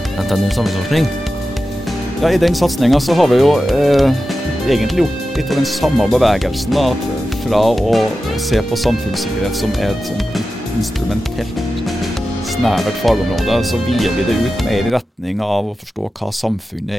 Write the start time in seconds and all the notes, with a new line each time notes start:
Already playing: G3 A#3 D4 G4
0.05 G1 G3 A#3 D4 G4 D5, kick, closed hi-hat
0.21 closed hi-hat
0.35 G3 A#3 D4 G4, closed hi-hat
0.51 G2, kick, closed hi-hat
0.65 G3 A#3 D4 G4, snare
0.81 closed hi-hat
0.95 G1 G3 A#3 D4 G4, closed hi-hat
1.12 closed hi-hat
1.26 A#1 G3 A#3 D4 G4, kick, closed hi-hat
1.41 closed hi-hat
1.56 G1 G3 A#3 D4 G4, kick, closed hi-hat
1.72 closed hi-hat
1.86 A#1 G3 A#3 D4 G4, snare
2.02 closed hi-hat
2.16 B1 G3 A#3 D4 G4, closed hi-hat
2.33 closed hi-hat
2.47 C2 G3 C4 D#4 G4, kick, closed hi-hat
2.63 closed hi-hat
2.77 G3 C4 D#4 G4, closed hi-hat
2.93 C3, kick, closed hi-hat
3.07 G3 C4 D#4 G4, snare
3.24 closed hi-hat
3.38 G2 G3 C4 D#4 G4 A#4, closed hi-hat
3.54 closed hi-hat
3.68 G3 C4 D#4 G4 C5, kick, closed hi-hat
3.84 closed hi-hat
3.99 G2 G3 C4 D#4 G4 D5, kick, closed hi-hat
4.14 closed hi-hat
4.29 G3 C4 D#4 G4, snare
4.44 D#2, closed hi-hat
4.59 A#1 G3 C4 D#4 G4 C5, closed hi-hat
4.75 B1, closed hi-hat
4.90 C2 G3 C4 D#4 G4 C5, kick, closed hi-hat
5.05 closed hi-hat
5.20 G3 C4 D#4 G4, closed hi-hat
5.35 C3, kick, closed hi-hat
5.50 G3 C4 D#4 G4, snare
5.65 closed hi-hat
5.80 C2 G3 C4 D#4 G4, closed hi-hat
5.96 closed hi-hat
6.11 D#2 G3 C4 D#4 G4, closed hi-hat
6.26 closed hi-hat
6.41 C2 G3 C4 D#4 G4, kick, closed hi-hat
6.57 closed hi-hat
6.71 D#2 G3 C4 D#4 G4, snare
6.87 closed hi-hat
7.02 F#1 G3 C4 D#4 G4, closed hi-hat
7.17 closed hi-hat
7.32 G1 G3 A#3 D4 G4, kick, closed hi-hat
7.48 closed hi-hat
7.62 G3 A#3 D4 G4, closed hi-hat
7.78 G2, kick, closed hi-hat
7.92 G3 A#3 D4 G4, snare
8.08 closed hi-hat
8.23 D2 G3 A#3 D4 G4 A#4, closed hi-hat
8.38 closed hi-hat
8.53 G3 A#3 D4 G4, kick, closed hi-hat
8.68 closed hi-hat
8.84 D2 G3 A#3 D4 G4 C5, kick, closed hi-hat
8.99 closed hi-hat
9.14 G3 A#3 D4 G4 A#4, snare
9.29 A#1, closed hi-hat
9.44 G#1 G3 A#3 D4 G4, closed hi-hat
9.60 A1 D5, closed hi-hat
9.74 A#1 F3 A#3 D#4 F4 D#5, kick, closed hi-hat
9.89 closed hi-hat
10.04 F3 A#3 D#4 F4, closed hi-hat
10.19 A#2, kick, closed hi-hat
10.35 F3 A#3 D#4 F4, snare
10.50 closed hi-hat
10.64 A#1 F3 A#3 D#4 F4, closed hi-hat
10.81 closed hi-hat
10.95 C2 F3 A#3 D#4 F4, kick, closed hi-hat
11.11 closed hi-hat
11.25 A#1 F3 A#3 D#4 F4, kick, closed hi-hat
11.41 closed hi-hat
11.56 C2 F3 A#3 D#4 F4, snare
11.86 E1 F3 A#3 D#4 F4, snare
12.02 snare
12.17 F1 F3 G#3 C4 F4 G#4, kick, crash
12.47 F1 G#3 C4 F4 G#4 F5, closed hi-hat
12.64 D#5
12.77 G#3 C4 F4 G#4, snare, closed hi-hat
13.08 G#1 G#3 C4 F4 G#4 D5, kick, closed hi-hat
13.38 G#3 C4 F4 G#4 C5, kick, closed hi-hat
13.54 F1
13.68 F2 G#3 C4 F4 G#4, closed hi-hat
13.92 D5
13.98 G#1 G#3 C4 F4 G#4 C5, snare, closed hi-hat
14.28 E1 G#3 C4 F4 G#4 D#5, open hi-hat
14.59 F1 G#3 C4 F4 G#4 F5, kick, closed hi-hat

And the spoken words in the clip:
NTNU samfunnsforskning? Ja, I den satsinga så har vi jo eh, egentlig gjort litt av den samme bevegelsen. da, Fra å, å, se på samfunnssikkerhet som er et sånt litt instrumentelt, snevert fagområde, så vier vi det ut mer i retning av å forstå hva samfunnet